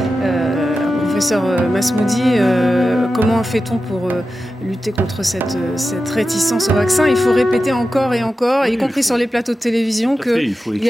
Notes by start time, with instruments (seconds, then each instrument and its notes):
Already playing: string section B2, duduk C4
0.55 duduk D4
0.75 duduk D4, frame drum
1.35 duduk C4
1.55 duduk B3, frame drum
1.98 frame drum
3.22 frame drum
4.10 frame drum
4.98 string section B2, frame drum
5.41 duduk C4, frame drum
5.84 duduk D4
6.26 duduk E4
6.61 duduk G4
6.69 duduk F#4, frame drum
7.53 frame drum